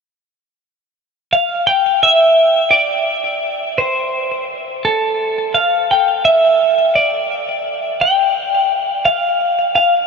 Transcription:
clean electric guitar
1.33 F5
1.67 G5
2.03 E5
2.71 D5
3.78 C5
4.85 A4
5.54 F5
5.91 G5
6.25 E5
6.95 D5
8.01 G5
9.05 F5
9.76 F5

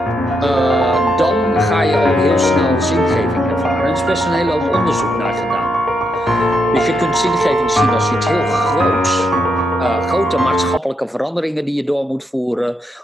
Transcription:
grand piano
0.06 A#1
0.17 F2
0.31 F4
0.44 A4
0.57 C5
0.70 F5
0.81 A5
0.93 C6
1.07 A5
1.19 C5
1.31 A4
1.44 F4
1.56 G#2
1.69 G#3
1.81 F4
1.93 A#4
2.05 F#2
2.17 F#3
2.30 D#4
2.43 A#4
2.56 F2
2.70 C3
2.82 D#4
2.97 A4
3.10 A#1
3.23 F2
3.37 C#4
3.51 A#4
3.65 F5
3.80 C#5
3.94 A#5
4.07 F6
4.21 A#5
4.34 F5
4.47 A#4
4.61 C#4
4.73 A#1 C#6
4.86 A#4
4.99 C#6
5.12 A#4
5.25 F5
5.38 A#4
5.50 C#6
5.63 C6
5.74 C#6
5.87 A#4
6.01 C#6
6.14 A#4
6.27 A#1 C6
6.40 A4
6.52 C6
6.65 A4
6.76 F5
6.89 A4
7.01 C6
7.14 A#5
7.27 C6
7.39 A4
7.51 C6
7.63 A4
7.76 G#2 D6
7.89 A#4
8.01 D6
8.14 A#4
8.27 F5
8.40 A#4
8.53 D6
8.66 B5
8.80 F#2 D#6
8.93 A#4
9.05 D#6
9.19 A#4
9.32 F2 C#6
9.45 A#4
9.58 C#6
9.72 A#4
9.86 F5
9.98 A#4
10.11 C#6
10.25 C6
10.38 F2 C6
10.51 A4
10.65 C6

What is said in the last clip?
uh, dan ga je al heel snel zingeving ervaren. Er is best een hele hoop onderzoek naar gedaan. Dus je kunt zingeving zien als iets heel groots. Uh, grote maatschappelijke veranderingen die je door moet voeren.